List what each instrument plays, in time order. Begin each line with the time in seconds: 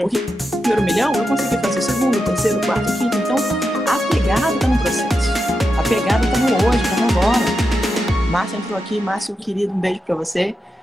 0.15 ambient pad C#3 C#4 F4 G#4, synth pluck G#3, synth stab G#3 C#4 F4 G#4, snare, closed hi-hat, riser, shaker
0.27 closed hi-hat, high conga, shaker
0.39 analog synth bass C#2, synth pluck F5, open hi-hat, low conga, shaker
0.52 analog synth bass G#1, synth stab G#3 C#4 F4 G#4, synth pluck F4, closed hi-hat, shaker
0.64 analog synth lead G#5, digital synth lead G#5, snare, closed hi-hat, shaker
0.77 synth pluck C#5, low conga, shaker
0.89 analog synth bass C#2, synth stab G#3 C#4 F4 G#4, synth pluck G#4, open hi-hat, high conga, shaker
1.02 analog synth bass C#2, closed hi-hat, shaker
1.14 synth pluck G#3, synth stab G#3 C#4 F4 G#4, digital synth lead F5, analog synth lead F5, snare, closed hi-hat, shaker
1.27 synth pluck G#3, closed hi-hat, shaker
1.38 analog synth bass C#2, synth stab G#3 C#4 F4 C#5, cross-stick, open hi-hat, shaker
1.51 analog synth bass C#2, synth pluck G#4, closed hi-hat, high conga, shaker
1.63 synth pluck G#3, analog synth lead C#5, digital synth lead C#5, snare, closed hi-hat, shaker
1.76 synth stab G#3 C#4 F4 G#4, cross-stick, shaker
1.88 analog synth bass C#2, synth pluck F5, open hi-hat, low conga, shaker
2.01 analog synth bass C#2, synth pluck F4, closed hi-hat, shaker
2.13 ambient pad G#3 C4 D#4, synth stab G#3 C4 D#4 G#4, analog synth lead D#5, digital synth lead D#5, snare, closed hi-hat, shaker
2.26 synth pluck C5, closed hi-hat, high conga, shaker
2.38 analog synth bass G#1, synth pluck G#4, open hi-hat, low conga, shaker
2.50 analog synth bass G#1, synth stab G#3 C4 D#4 G#4, closed hi-hat, shaker
2.63 synth pluck G#3, analog synth lead F5, digital synth lead F5, snare, closed hi-hat, shaker
2.75 synth pluck G#3, low conga, shaker
2.87 analog synth bass G#1, synth stab G#3 C4 D#4 G#4, open hi-hat, high conga, shaker
3.00 analog synth bass G#1, synth pluck G#4, closed hi-hat, shaker
3.12 synth pluck G#3, synth stab G#3 C4 D#4 G#4, analog synth lead D#5, digital synth lead D#5, snare, closed hi-hat, shaker
3.25 closed hi-hat, shaker
3.37 analog synth bass G#1, synth stab G#3 C4 D#4 C5, synth pluck D#5, cross-stick, open hi-hat, shaker
3.50 analog synth bass G#1, synth pluck D#4, closed hi-hat, high conga, shaker
3.62 snare, closed hi-hat, shaker
3.75 synth stab G#3 C4 D#4 G#4, synth pluck C5, cross-stick, shaker
3.87 analog synth bass F#1, synth pluck G#4, analog synth lead C#5, digital synth lead C#5, open hi-hat, shaker
4.00 analog synth bass F#1, closed hi-hat, shaker
4.11 synth pluck G#3, ambient pad G#3 A#3 C#4, synth stab A#3 C#4 F4 G#4, kick, snare, closed hi-hat, shaker
4.24 synth pluck G#3, closed hi-hat, high conga, shaker
4.36 analog synth bass A#1, snare, open hi-hat, low conga, shaker
4.49 analog synth bass G#1, synth stab A#3 C#4 F4 G#4, synth pluck F4, closed hi-hat, shaker
4.61 synth pluck G#3, analog synth lead G#5, digital synth lead G#5, kick, snare, closed hi-hat, shaker
4.74 low conga, shaker
4.85 analog synth bass A#1, synth stab A#3 C#4 F4 G#4, synth pluck A#4, snare, open hi-hat, high conga, shaker
4.99 analog synth bass A#1, synth pluck C#4, closed hi-hat, shaker
5.11 synth pluck G#3, synth stab A#3 C#4 F4 G#4, analog synth lead F5, digital synth lead F5, kick, snare, closed hi-hat, shaker
5.24 synth pluck G#3, closed hi-hat, shaker
5.35 analog synth bass A#1, snare, open hi-hat, shaker
5.48 analog synth bass A#1, synth stab A#3 C#4 F4 G#4, synth pluck F4, closed hi-hat, high conga, shaker
5.60 synth pluck G#3, digital synth lead C#5, analog synth lead C#5, kick, snare, closed hi-hat, shaker
5.73 shaker
5.85 analog synth bass A#1, synth stab A#3 C#4 F4 G#4, synth pluck A#4, snare, open hi-hat, low conga, shaker
5.98 analog synth bass A#1, synth pluck C#4, closed hi-hat, shaker
6.10 ambient pad F#3, synth pluck G#3, synth stab A#3 C#4 F4 G#4, analog synth lead F#5, digital synth lead F#5, kick, snare, closed hi-hat, shaker
6.23 synth pluck G#3, snare, closed hi-hat, high conga, shaker
6.34 analog synth bass F#1, snare, open hi-hat, low conga, shaker
6.44 analog synth bass F#1, synth stab A#3 C#4 F4 G#4, synth pluck F4, analog synth lead F5, digital synth lead F5, snare, closed hi-hat, shaker
6.59 synth pluck G#3, synth stab A#3 C#4 F4 G#4, analog synth lead G#5, digital synth lead G#5, kick, snare, closed hi-hat, shaker
6.72 synth pluck G#3, snare, low conga, shaker
6.84 analog synth bass F#1, snare, open hi-hat, high conga, shaker
6.97 analog synth bass F#1, synth stab A#3 C#4 F4 G#4, synth pluck F4, snare, closed hi-hat, shaker
7.09 synth pluck G#3, synth stab C#4 F4 G#4, digital synth lead A#5, analog synth lead A#5, kick, snare, closed hi-hat, shaker
7.22 synth pluck G#3, snare, closed hi-hat, shaker
7.34 analog synth bass F#1, synth pluck G#3, synth stab A#3 C#4 F4 G#4, snare, open hi-hat, shaker
7.46 analog synth bass F#1, synth pluck G#3, snare, closed hi-hat, high conga, shaker
7.58 synth pluck G#3, synth stab A#3 C#4 F4 G#4, kick, snare, closed hi-hat, shaker
7.71 synth pluck G#3, snare, shaker
7.83 analog synth bass F#1, synth pluck G#3, synth stab A#3 C#4 F4 G#4, snare, open hi-hat, shaker
7.96 analog synth bass F#1, synth pluck G#3, snare, closed hi-hat, shaker
8.08 analog synth bass A#1, synth pluck G#3, synth stab A#3 C#4 F4 G#4, digital synth lead C#6, analog synth lead C#6, kick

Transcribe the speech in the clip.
Porque primeiro milhão, eu consegui fazer o segundo, o terceiro, o quarto, o quinto. Então, a pegada está no processo. A pegada está no hoje, está no agora. Márcio entrou aqui, Márcio, querido, um beijo para você.